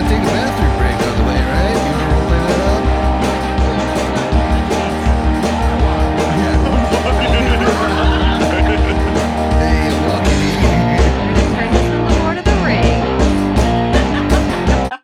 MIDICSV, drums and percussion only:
0, 0, Header, 1, 2, 480
1, 0, Start_track
1, 0, Key_signature, -2, "minor"
1, 0, Tempo, 369686
1, 1768, Time_signature, 4, 2, 24, 8
1, 19353, End_track
2, 0, Start_track
2, 0, Title_t, "Drums"
2, 65, Note_on_c, 9, 54, 70
2, 81, Note_on_c, 9, 36, 89
2, 195, Note_off_c, 9, 54, 0
2, 211, Note_off_c, 9, 36, 0
2, 313, Note_on_c, 9, 54, 104
2, 326, Note_on_c, 9, 46, 53
2, 339, Note_on_c, 9, 38, 112
2, 443, Note_off_c, 9, 54, 0
2, 456, Note_off_c, 9, 46, 0
2, 469, Note_off_c, 9, 38, 0
2, 799, Note_on_c, 9, 36, 107
2, 799, Note_on_c, 9, 46, 58
2, 928, Note_off_c, 9, 36, 0
2, 929, Note_off_c, 9, 46, 0
2, 933, Note_on_c, 9, 54, 26
2, 1036, Note_on_c, 9, 36, 83
2, 1063, Note_off_c, 9, 54, 0
2, 1165, Note_off_c, 9, 36, 0
2, 1185, Note_on_c, 9, 54, 79
2, 1279, Note_on_c, 9, 46, 58
2, 1292, Note_on_c, 9, 38, 111
2, 1311, Note_off_c, 9, 54, 0
2, 1311, Note_on_c, 9, 54, 104
2, 1409, Note_off_c, 9, 46, 0
2, 1422, Note_off_c, 9, 38, 0
2, 1441, Note_off_c, 9, 54, 0
2, 1523, Note_on_c, 9, 36, 85
2, 1653, Note_off_c, 9, 36, 0
2, 1769, Note_on_c, 9, 36, 102
2, 1770, Note_on_c, 9, 46, 51
2, 1792, Note_on_c, 9, 54, 34
2, 1899, Note_off_c, 9, 36, 0
2, 1900, Note_off_c, 9, 46, 0
2, 1905, Note_off_c, 9, 54, 0
2, 1905, Note_on_c, 9, 54, 32
2, 2007, Note_on_c, 9, 36, 86
2, 2013, Note_off_c, 9, 54, 0
2, 2013, Note_on_c, 9, 54, 79
2, 2136, Note_off_c, 9, 36, 0
2, 2143, Note_off_c, 9, 54, 0
2, 2255, Note_on_c, 9, 54, 93
2, 2259, Note_on_c, 9, 46, 54
2, 2272, Note_on_c, 9, 38, 109
2, 2385, Note_off_c, 9, 54, 0
2, 2389, Note_off_c, 9, 46, 0
2, 2402, Note_off_c, 9, 38, 0
2, 2495, Note_on_c, 9, 54, 81
2, 2625, Note_off_c, 9, 54, 0
2, 2731, Note_on_c, 9, 36, 109
2, 2732, Note_on_c, 9, 46, 59
2, 2861, Note_off_c, 9, 36, 0
2, 2862, Note_off_c, 9, 46, 0
2, 2877, Note_on_c, 9, 54, 28
2, 2970, Note_on_c, 9, 36, 97
2, 3006, Note_off_c, 9, 54, 0
2, 3100, Note_off_c, 9, 36, 0
2, 3108, Note_on_c, 9, 54, 64
2, 3217, Note_off_c, 9, 54, 0
2, 3217, Note_on_c, 9, 46, 57
2, 3217, Note_on_c, 9, 54, 87
2, 3230, Note_on_c, 9, 38, 112
2, 3346, Note_off_c, 9, 54, 0
2, 3347, Note_off_c, 9, 46, 0
2, 3360, Note_off_c, 9, 38, 0
2, 3455, Note_on_c, 9, 36, 88
2, 3487, Note_on_c, 9, 54, 70
2, 3585, Note_off_c, 9, 36, 0
2, 3617, Note_off_c, 9, 54, 0
2, 3695, Note_on_c, 9, 36, 91
2, 3702, Note_on_c, 9, 46, 52
2, 3710, Note_on_c, 9, 54, 28
2, 3825, Note_off_c, 9, 36, 0
2, 3832, Note_off_c, 9, 46, 0
2, 3838, Note_off_c, 9, 54, 0
2, 3838, Note_on_c, 9, 54, 28
2, 3935, Note_on_c, 9, 36, 81
2, 3949, Note_off_c, 9, 54, 0
2, 3949, Note_on_c, 9, 54, 63
2, 4064, Note_off_c, 9, 36, 0
2, 4078, Note_off_c, 9, 54, 0
2, 4090, Note_on_c, 9, 54, 26
2, 4169, Note_on_c, 9, 46, 54
2, 4182, Note_on_c, 9, 38, 97
2, 4201, Note_off_c, 9, 54, 0
2, 4201, Note_on_c, 9, 54, 96
2, 4299, Note_off_c, 9, 46, 0
2, 4312, Note_off_c, 9, 38, 0
2, 4331, Note_off_c, 9, 54, 0
2, 4424, Note_on_c, 9, 54, 78
2, 4550, Note_off_c, 9, 54, 0
2, 4550, Note_on_c, 9, 54, 28
2, 4648, Note_on_c, 9, 36, 127
2, 4658, Note_on_c, 9, 38, 60
2, 4673, Note_off_c, 9, 54, 0
2, 4673, Note_on_c, 9, 54, 22
2, 4778, Note_off_c, 9, 36, 0
2, 4788, Note_off_c, 9, 38, 0
2, 4791, Note_off_c, 9, 54, 0
2, 4791, Note_on_c, 9, 54, 26
2, 4898, Note_on_c, 9, 38, 66
2, 4921, Note_off_c, 9, 54, 0
2, 4926, Note_on_c, 9, 54, 24
2, 5028, Note_off_c, 9, 38, 0
2, 5029, Note_off_c, 9, 54, 0
2, 5029, Note_on_c, 9, 54, 70
2, 5133, Note_off_c, 9, 54, 0
2, 5133, Note_on_c, 9, 54, 96
2, 5138, Note_on_c, 9, 38, 89
2, 5263, Note_off_c, 9, 54, 0
2, 5268, Note_off_c, 9, 38, 0
2, 5279, Note_on_c, 9, 54, 28
2, 5392, Note_on_c, 9, 38, 87
2, 5395, Note_off_c, 9, 54, 0
2, 5395, Note_on_c, 9, 54, 71
2, 5522, Note_off_c, 9, 38, 0
2, 5523, Note_off_c, 9, 54, 0
2, 5523, Note_on_c, 9, 54, 30
2, 5609, Note_on_c, 9, 36, 106
2, 5612, Note_on_c, 9, 46, 58
2, 5623, Note_off_c, 9, 54, 0
2, 5623, Note_on_c, 9, 54, 31
2, 5739, Note_off_c, 9, 36, 0
2, 5741, Note_off_c, 9, 46, 0
2, 5753, Note_off_c, 9, 54, 0
2, 5768, Note_on_c, 9, 54, 31
2, 5849, Note_on_c, 9, 36, 86
2, 5866, Note_off_c, 9, 54, 0
2, 5866, Note_on_c, 9, 54, 71
2, 5979, Note_off_c, 9, 36, 0
2, 5996, Note_off_c, 9, 54, 0
2, 6097, Note_on_c, 9, 46, 49
2, 6110, Note_on_c, 9, 38, 100
2, 6114, Note_on_c, 9, 54, 99
2, 6227, Note_off_c, 9, 46, 0
2, 6240, Note_off_c, 9, 38, 0
2, 6244, Note_off_c, 9, 54, 0
2, 6356, Note_on_c, 9, 54, 81
2, 6486, Note_off_c, 9, 54, 0
2, 6567, Note_on_c, 9, 36, 123
2, 6568, Note_on_c, 9, 46, 61
2, 6697, Note_off_c, 9, 36, 0
2, 6698, Note_off_c, 9, 46, 0
2, 6710, Note_on_c, 9, 54, 30
2, 6805, Note_on_c, 9, 36, 86
2, 6840, Note_off_c, 9, 54, 0
2, 6935, Note_off_c, 9, 36, 0
2, 6935, Note_on_c, 9, 54, 74
2, 7041, Note_on_c, 9, 46, 61
2, 7045, Note_off_c, 9, 54, 0
2, 7045, Note_on_c, 9, 54, 107
2, 7054, Note_on_c, 9, 38, 119
2, 7170, Note_off_c, 9, 46, 0
2, 7175, Note_off_c, 9, 54, 0
2, 7183, Note_off_c, 9, 38, 0
2, 7281, Note_on_c, 9, 36, 86
2, 7298, Note_on_c, 9, 54, 85
2, 7411, Note_off_c, 9, 36, 0
2, 7428, Note_off_c, 9, 54, 0
2, 7524, Note_on_c, 9, 36, 105
2, 7525, Note_on_c, 9, 46, 50
2, 7544, Note_on_c, 9, 54, 33
2, 7654, Note_off_c, 9, 36, 0
2, 7655, Note_off_c, 9, 46, 0
2, 7674, Note_off_c, 9, 54, 0
2, 7674, Note_on_c, 9, 54, 31
2, 7765, Note_on_c, 9, 36, 78
2, 7786, Note_off_c, 9, 54, 0
2, 7786, Note_on_c, 9, 54, 83
2, 7895, Note_off_c, 9, 36, 0
2, 7916, Note_off_c, 9, 54, 0
2, 8012, Note_on_c, 9, 46, 55
2, 8025, Note_on_c, 9, 38, 110
2, 8043, Note_on_c, 9, 54, 94
2, 8141, Note_off_c, 9, 46, 0
2, 8154, Note_off_c, 9, 38, 0
2, 8173, Note_off_c, 9, 54, 0
2, 8272, Note_on_c, 9, 54, 85
2, 8402, Note_off_c, 9, 54, 0
2, 8490, Note_on_c, 9, 36, 122
2, 8492, Note_on_c, 9, 46, 62
2, 8620, Note_off_c, 9, 36, 0
2, 8622, Note_off_c, 9, 46, 0
2, 8648, Note_on_c, 9, 54, 30
2, 8731, Note_on_c, 9, 36, 90
2, 8778, Note_off_c, 9, 54, 0
2, 8861, Note_off_c, 9, 36, 0
2, 8883, Note_on_c, 9, 54, 71
2, 8968, Note_on_c, 9, 46, 66
2, 8981, Note_on_c, 9, 38, 110
2, 8996, Note_off_c, 9, 54, 0
2, 8996, Note_on_c, 9, 54, 107
2, 9098, Note_off_c, 9, 46, 0
2, 9111, Note_off_c, 9, 38, 0
2, 9125, Note_off_c, 9, 54, 0
2, 9212, Note_on_c, 9, 36, 85
2, 9242, Note_on_c, 9, 54, 74
2, 9342, Note_off_c, 9, 36, 0
2, 9372, Note_off_c, 9, 54, 0
2, 9442, Note_on_c, 9, 46, 57
2, 9457, Note_on_c, 9, 36, 98
2, 9491, Note_on_c, 9, 54, 31
2, 9572, Note_off_c, 9, 46, 0
2, 9586, Note_off_c, 9, 36, 0
2, 9621, Note_off_c, 9, 54, 0
2, 9639, Note_on_c, 9, 54, 28
2, 9698, Note_on_c, 9, 36, 81
2, 9734, Note_off_c, 9, 54, 0
2, 9734, Note_on_c, 9, 54, 74
2, 9828, Note_off_c, 9, 36, 0
2, 9864, Note_off_c, 9, 54, 0
2, 9939, Note_on_c, 9, 46, 61
2, 9952, Note_on_c, 9, 38, 113
2, 10005, Note_on_c, 9, 54, 90
2, 10069, Note_off_c, 9, 46, 0
2, 10082, Note_off_c, 9, 38, 0
2, 10135, Note_off_c, 9, 54, 0
2, 10236, Note_on_c, 9, 54, 72
2, 10366, Note_off_c, 9, 54, 0
2, 10430, Note_on_c, 9, 46, 57
2, 10431, Note_on_c, 9, 36, 117
2, 10559, Note_off_c, 9, 46, 0
2, 10561, Note_off_c, 9, 36, 0
2, 10611, Note_on_c, 9, 54, 25
2, 10671, Note_on_c, 9, 36, 96
2, 10741, Note_off_c, 9, 54, 0
2, 10800, Note_off_c, 9, 36, 0
2, 10838, Note_on_c, 9, 54, 63
2, 10896, Note_on_c, 9, 46, 54
2, 10909, Note_on_c, 9, 38, 106
2, 10951, Note_off_c, 9, 54, 0
2, 10951, Note_on_c, 9, 54, 98
2, 11026, Note_off_c, 9, 46, 0
2, 11039, Note_off_c, 9, 38, 0
2, 11081, Note_off_c, 9, 54, 0
2, 11153, Note_on_c, 9, 36, 93
2, 11190, Note_on_c, 9, 54, 72
2, 11283, Note_off_c, 9, 36, 0
2, 11320, Note_off_c, 9, 54, 0
2, 11385, Note_on_c, 9, 46, 51
2, 11394, Note_on_c, 9, 36, 94
2, 11445, Note_on_c, 9, 54, 29
2, 11515, Note_off_c, 9, 46, 0
2, 11524, Note_off_c, 9, 36, 0
2, 11571, Note_off_c, 9, 54, 0
2, 11571, Note_on_c, 9, 54, 27
2, 11637, Note_on_c, 9, 36, 77
2, 11677, Note_off_c, 9, 54, 0
2, 11677, Note_on_c, 9, 54, 64
2, 11767, Note_off_c, 9, 36, 0
2, 11806, Note_off_c, 9, 54, 0
2, 11818, Note_on_c, 9, 54, 25
2, 11872, Note_on_c, 9, 46, 56
2, 11885, Note_on_c, 9, 38, 108
2, 11931, Note_off_c, 9, 54, 0
2, 11931, Note_on_c, 9, 54, 89
2, 12002, Note_off_c, 9, 46, 0
2, 12015, Note_off_c, 9, 38, 0
2, 12061, Note_off_c, 9, 54, 0
2, 12168, Note_on_c, 9, 54, 71
2, 12298, Note_off_c, 9, 54, 0
2, 12299, Note_on_c, 9, 54, 27
2, 12342, Note_on_c, 9, 46, 66
2, 12353, Note_on_c, 9, 36, 116
2, 12410, Note_off_c, 9, 54, 0
2, 12410, Note_on_c, 9, 54, 24
2, 12472, Note_off_c, 9, 46, 0
2, 12483, Note_off_c, 9, 36, 0
2, 12512, Note_off_c, 9, 54, 0
2, 12512, Note_on_c, 9, 54, 26
2, 12592, Note_on_c, 9, 36, 93
2, 12623, Note_off_c, 9, 54, 0
2, 12623, Note_on_c, 9, 54, 26
2, 12722, Note_off_c, 9, 36, 0
2, 12741, Note_off_c, 9, 54, 0
2, 12741, Note_on_c, 9, 54, 76
2, 12846, Note_on_c, 9, 38, 60
2, 12849, Note_off_c, 9, 54, 0
2, 12849, Note_on_c, 9, 54, 100
2, 12976, Note_off_c, 9, 38, 0
2, 12979, Note_off_c, 9, 54, 0
2, 13070, Note_on_c, 9, 43, 89
2, 13090, Note_on_c, 9, 54, 78
2, 13200, Note_off_c, 9, 43, 0
2, 13200, Note_off_c, 9, 54, 0
2, 13200, Note_on_c, 9, 54, 28
2, 13305, Note_on_c, 9, 49, 125
2, 13305, Note_on_c, 9, 57, 65
2, 13309, Note_on_c, 9, 36, 106
2, 13318, Note_on_c, 9, 38, 104
2, 13330, Note_off_c, 9, 54, 0
2, 13435, Note_off_c, 9, 49, 0
2, 13435, Note_off_c, 9, 57, 0
2, 13439, Note_off_c, 9, 36, 0
2, 13448, Note_off_c, 9, 38, 0
2, 13787, Note_on_c, 9, 36, 119
2, 13789, Note_on_c, 9, 57, 61
2, 13802, Note_on_c, 9, 38, 112
2, 13917, Note_off_c, 9, 36, 0
2, 13919, Note_off_c, 9, 57, 0
2, 13932, Note_off_c, 9, 38, 0
2, 14252, Note_on_c, 9, 57, 68
2, 14261, Note_on_c, 9, 36, 119
2, 14265, Note_on_c, 9, 38, 127
2, 14381, Note_off_c, 9, 57, 0
2, 14391, Note_off_c, 9, 36, 0
2, 14394, Note_off_c, 9, 38, 0
2, 14740, Note_on_c, 9, 36, 105
2, 14744, Note_on_c, 9, 57, 55
2, 14757, Note_on_c, 9, 38, 113
2, 14869, Note_off_c, 9, 36, 0
2, 14873, Note_off_c, 9, 57, 0
2, 14886, Note_off_c, 9, 38, 0
2, 15221, Note_on_c, 9, 36, 108
2, 15228, Note_on_c, 9, 57, 58
2, 15241, Note_on_c, 9, 38, 121
2, 15350, Note_off_c, 9, 36, 0
2, 15358, Note_off_c, 9, 57, 0
2, 15371, Note_off_c, 9, 38, 0
2, 15699, Note_on_c, 9, 36, 101
2, 15702, Note_on_c, 9, 57, 64
2, 15715, Note_on_c, 9, 38, 113
2, 15829, Note_off_c, 9, 36, 0
2, 15832, Note_off_c, 9, 57, 0
2, 15844, Note_off_c, 9, 38, 0
2, 16170, Note_on_c, 9, 57, 75
2, 16174, Note_on_c, 9, 36, 118
2, 16183, Note_on_c, 9, 38, 119
2, 16300, Note_off_c, 9, 57, 0
2, 16303, Note_off_c, 9, 36, 0
2, 16313, Note_off_c, 9, 38, 0
2, 16651, Note_on_c, 9, 57, 71
2, 16653, Note_on_c, 9, 36, 113
2, 16664, Note_on_c, 9, 38, 115
2, 16781, Note_off_c, 9, 57, 0
2, 16783, Note_off_c, 9, 36, 0
2, 16794, Note_off_c, 9, 38, 0
2, 17128, Note_on_c, 9, 57, 61
2, 17131, Note_on_c, 9, 36, 109
2, 17141, Note_on_c, 9, 38, 108
2, 17141, Note_on_c, 9, 54, 36
2, 17258, Note_off_c, 9, 57, 0
2, 17261, Note_off_c, 9, 36, 0
2, 17270, Note_off_c, 9, 54, 0
2, 17271, Note_off_c, 9, 38, 0
2, 17366, Note_on_c, 9, 54, 83
2, 17496, Note_off_c, 9, 54, 0
2, 17608, Note_on_c, 9, 36, 109
2, 17611, Note_on_c, 9, 57, 63
2, 17624, Note_on_c, 9, 38, 102
2, 17624, Note_on_c, 9, 54, 102
2, 17737, Note_off_c, 9, 36, 0
2, 17741, Note_off_c, 9, 57, 0
2, 17754, Note_off_c, 9, 38, 0
2, 17754, Note_off_c, 9, 54, 0
2, 18089, Note_on_c, 9, 36, 119
2, 18089, Note_on_c, 9, 57, 65
2, 18102, Note_on_c, 9, 38, 122
2, 18104, Note_on_c, 9, 54, 69
2, 18218, Note_off_c, 9, 57, 0
2, 18219, Note_off_c, 9, 36, 0
2, 18231, Note_off_c, 9, 38, 0
2, 18234, Note_off_c, 9, 54, 0
2, 18562, Note_on_c, 9, 54, 105
2, 18568, Note_on_c, 9, 36, 111
2, 18571, Note_on_c, 9, 57, 61
2, 18584, Note_on_c, 9, 38, 109
2, 18691, Note_off_c, 9, 54, 0
2, 18698, Note_off_c, 9, 36, 0
2, 18701, Note_off_c, 9, 57, 0
2, 18714, Note_off_c, 9, 38, 0
2, 18820, Note_on_c, 9, 54, 80
2, 18950, Note_off_c, 9, 54, 0
2, 19046, Note_on_c, 9, 36, 121
2, 19046, Note_on_c, 9, 57, 54
2, 19059, Note_on_c, 9, 38, 100
2, 19176, Note_off_c, 9, 36, 0
2, 19176, Note_off_c, 9, 57, 0
2, 19189, Note_off_c, 9, 38, 0
2, 19276, Note_on_c, 9, 54, 75
2, 19353, Note_off_c, 9, 54, 0
2, 19353, End_track
0, 0, End_of_file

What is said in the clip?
to take a bathroom break on the way, right? Do you want to role play that out? You know what? Actually, Yeah. let's not do the witch gates. I want to walk. Yeah. hey, I'm walking here. We're gonna turn this into Lord of the Rings. yeah.